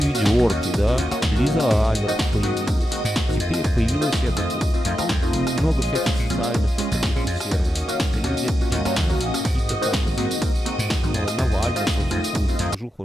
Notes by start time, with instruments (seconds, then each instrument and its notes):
Already playing: string machine D#5 D#6
0.01 clean electric guitar D#3 A#3 C#4 F#4, open hi-hat
0.14 analog polysynth A#3 C#4 F#4 F5, closed hi-hat, tambourine
0.25 clean electric guitar D#3 A#3 C#4 F#4, kick, snare, closed hi-hat, ride, tambourine
0.39 slap bass A#1, closed hi-hat, tambourine
0.49 slap bass D#2, clean electric guitar D#3 A#3 C#4 F#4, analog polysynth A#3 C#4 F#4 F5, cross-stick, open hi-hat
0.63 closed hi-hat, tambourine
0.74 kick, closed hi-hat, ride, tambourine
0.86 analog polysynth A#3 C#4 F4 F#4, clean electric guitar A#3 C#4 F#4, closed hi-hat, tambourine
0.97 slap bass D#2, clean electric guitar D#3 A#3 C#4 F#4, analog polysynth A#3 C#4 F4 F#4, open hi-hat
1.11 analog polysynth A#3 C#4 F4 F#4, clean electric guitar A#3 C#4 F#4, muted slap bass stroke, cross-stick, closed hi-hat, tambourine
1.22 slap bass D#2, clean electric guitar D#3 A#3 C#4 F#4, kick, snare, closed hi-hat, ride, tambourine
1.35 analog polysynth A#3 C#4 F#4 F5, closed hi-hat, tambourine
1.46 slap bass A#1, clean electric guitar D#3 A#3 C#4 F#4, open hi-hat
1.59 clean electric guitar A#3 C#4 F#4, cross-stick, closed hi-hat, tambourine
1.70 slap bass G#2, clean electric guitar D#3 G#3 C4 F#4, kick, closed hi-hat, ride, tambourine
1.84 closed hi-hat, tambourine
1.94 clean electric guitar D#3 G#3 C4 F#4, open hi-hat
2.08 analog polysynth A#3 C4 D#4 F#4, closed hi-hat, tambourine
2.19 clean electric guitar D#3 G#3 C4 F#4, kick, snare, closed hi-hat, ride, tambourine
2.32 slap bass G#1, closed hi-hat, tambourine
2.43 slap bass G#2, clean electric guitar D#3 G#3 C4 F#4, analog polysynth A#3 C4 D#4 F#4, open hi-hat
2.57 closed hi-hat, tambourine
2.67 analog polysynth A#3 C4 D#4 A#4, kick, closed hi-hat, ride, tambourine
2.80 clean electric guitar G#3 C4 F#4, closed hi-hat, tambourine
2.91 clean electric guitar D#3 G#3 C4 F#4, analog polysynth A#3 C4 D#4 F#4, open hi-hat
3.05 slap bass G#2, clean electric guitar G#3 C4 F#4, closed hi-hat, tambourine
3.15 clean electric guitar D#3 G#3 C4 F#4, kick, snare, closed hi-hat, ride, tambourine
3.28 slap bass G#1, analog polysynth A#3 C4 D#4 F#4, closed hi-hat, tambourine
3.40 slap bass F2, clean electric guitar D#3 A3 C4 F4, open hi-hat
3.53 clean electric guitar A3 C4 F4, cross-stick, closed hi-hat, tambourine
3.64 slap bass F2, clean electric guitar D#3 A3 C4 F4, kick, closed hi-hat, ride, tambourine
3.78 closed hi-hat, tambourine
3.88 clean electric guitar D#3 A3 C4 F4, open hi-hat
4.01 analog polysynth A3 C4 D#4 F4, closed hi-hat, tambourine
4.12 clean electric guitar D#3 C4 F4, kick, snare, closed hi-hat, ride, tambourine
4.26 slap bass F1, closed hi-hat, tambourine
4.36 slap bass F2, clean electric guitar D#3 A3 C4 F4, analog polysynth A3 C4 D#4 F4, cross-stick, open hi-hat
4.50 closed hi-hat, tambourine
4.61 kick, closed hi-hat, ride, tambourine
4.74 analog polysynth A3 C4 D#4 F4, clean electric guitar A3 C4 F4, closed hi-hat, tambourine
4.84 slap bass F2, clean electric guitar D#3 A3 C4 F4, analog polysynth A3 C4 D#4 F4, open hi-hat
4.98 analog polysynth A3 C4 D#4 F4, clean electric guitar A3 C4 F4, muted slap bass stroke, cross-stick, closed hi-hat, tambourine
5.09 slap bass F2, clean electric guitar D#3 A3 C4 F4, kick, snare, closed hi-hat, ride, tambourine
5.22 analog polysynth A3 C4 D#4 F4, closed hi-hat, tambourine
5.33 slap bass F1, clean electric guitar D#3 A3 C4 F4, open hi-hat
5.46 clean electric guitar A3 C4 F4, cross-stick, closed hi-hat, tambourine
5.57 slap bass A#1, clean electric guitar G#3 C#4 F4, kick, closed hi-hat, ride, tambourine
5.71 closed hi-hat, tambourine
5.81 clean electric guitar G#3 C#4 F4, open hi-hat
5.95 analog polysynth G#3 C#4 F4 C5, closed hi-hat, tambourine
6.06 clean electric guitar G#3 C#4 F4, kick, snare, closed hi-hat, ride, tambourine
6.19 slap bass A#2, closed hi-hat, tambourine
6.29 slap bass A#1, analog polysynth G#3 C4 C#4 F4, clean electric guitar G#3 C#4 F4, open hi-hat
6.43 closed hi-hat, tambourine
6.54 analog polysynth G#3 C4 C#4 A#4, kick, closed hi-hat, ride, tambourine
6.67 clean electric guitar C#4 F4, closed hi-hat, tambourine
6.78 analog polysynth G#3 C4 C#4 F4, clean electric guitar G#3 C#4 F4, open hi-hat
6.91 slap bass A#1, clean electric guitar C#4 F4, closed hi-hat, tambourine
7.02 clean electric guitar G#3 C#4 F4, kick, snare, closed hi-hat, ride
7.16 slap bass A#2, analog polysynth G#3 C4 C#4 F4, closed hi-hat, tambourine
7.26 slap bass F2, clean electric guitar G#3 C#4 F4, open hi-hat
7.40 clean electric guitar C#4 F4, cross-stick, closed hi-hat, tambourine
7.51 slap bass D#2, clean electric guitar D#3 A#3 C#4 F#4, string machine D#5 D#6, kick, closed hi-hat, ride, tambourine
7.65 closed hi-hat, tambourine
7.75 clean electric guitar D#3 A#3 C#4 F#4, open hi-hat
7.88 analog polysynth A#3 C#4 F#4 F5, closed hi-hat, tambourine
7.99 clean electric guitar D#3 A#3 C#4 F#4, kick, snare, closed hi-hat, ride, tambourine
8.13 slap bass A#1, closed hi-hat, tambourine
8.23 slap bass D#2, clean electric guitar D#3 A#3 C#4 F#4, analog polysynth A#3 C#4 F#4 F5, cross-stick, open hi-hat
8.37 closed hi-hat, tambourine
8.48 kick, closed hi-hat, ride, tambourine
8.61 analog polysynth A#3 C#4 F4 F#4, clean electric guitar A#3 C#4 F#4, closed hi-hat, tambourine
8.72 slap bass D#2, clean electric guitar D#3 A#3 C#4 F#4, analog polysynth A#3 C#4 F4 F#4, open hi-hat
8.85 analog polysynth A#3 C#4 F4 F#4, clean electric guitar A#3 C#4 F#4, muted slap bass stroke, cross-stick, closed hi-hat, tambourine
8.96 slap bass D#2, clean electric guitar D#3 A#3 C#4 F#4, kick, snare, closed hi-hat, ride, tambourine
9.09 analog polysynth A#3 C#4 F#4 F5, closed hi-hat, tambourine
9.20 slap bass A#1, clean electric guitar D#3 A#3 C#4 F#4, open hi-hat
9.33 clean electric guitar A#3 C#4 F#4, cross-stick, closed hi-hat, tambourine
9.44 slap bass G#2, clean electric guitar D#3 G#3 C4 F#4, kick, closed hi-hat, ride, tambourine
9.58 closed hi-hat, tambourine
9.68 clean electric guitar D#3 G#3 C4 F#4, open hi-hat
9.81 analog polysynth A#3 C4 D#4 F#4, closed hi-hat, tambourine
9.93 clean electric guitar D#3 C4 F#4, kick, snare, closed hi-hat, ride, tambourine
10.06 slap bass G#1, closed hi-hat, tambourine
10.17 slap bass G#2, clean electric guitar D#3 G#3 C4 F#4, analog polysynth A#3 C4 D#4 F#4, open hi-hat
10.31 closed hi-hat, tambourine
10.41 analog polysynth A#3 C4 D#4 A#4, kick, closed hi-hat, ride, tambourine
10.54 clean electric guitar G#3 C4 F#4, closed hi-hat, tambourine
10.65 clean electric guitar D#3 G#3 C4 F#4, analog polysynth A#3 C4 D#4 F#4, open hi-hat
10.78 slap bass G#2, clean electric guitar G#3 C4 F#4, closed hi-hat, tambourine
10.90 clean electric guitar D#3 C4 F#4, kick, snare, closed hi-hat, ride, tambourine
11.03 slap bass G#1, analog polysynth A#3 C4 D#4 F#4, closed hi-hat, tambourine
11.13 slap bass F2, clean electric guitar D#3 A3 C4 F4, open hi-hat
11.27 clean electric guitar A3 C4 F4, cross-stick, closed hi-hat, tambourine
11.38 slap bass F2, clean electric guitar D#3 A3 C4 F4, kick, closed hi-hat, ride, tambourine
11.52 closed hi-hat, tambourine
11.62 clean electric guitar D#3 A3 C4 F4, open hi-hat
11.75 analog polysynth A3 C4 D#4 F4, closed hi-hat, tambourine
11.86 clean electric guitar D#3 A3 C4 F4, kick, snare, closed hi-hat, ride, tambourine
12.00 slap bass F1, closed hi-hat, tambourine
12.10 slap bass F2, clean electric guitar D#3 A3 C4 F4, analog polysynth A3 C4 D#4 F4, cross-stick, open hi-hat
12.24 closed hi-hat, tambourine
12.35 kick, closed hi-hat, ride, tambourine
12.48 analog polysynth A3 C4 D#4 F4, clean electric guitar A3 C4 F4, closed hi-hat, tambourine
12.59 slap bass F2, clean electric guitar D#3 A3 C4 F4, analog polysynth A3 C4 D#4 F4, open hi-hat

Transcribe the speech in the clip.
ведерки, да, Лиза Алерт появилась. Теперь появилось этот, э, ну, много всяких социальных вот таких вот сервисов, где люди объединяются, какие-то там эти, ну, Навальный, собственно, свою же движуху,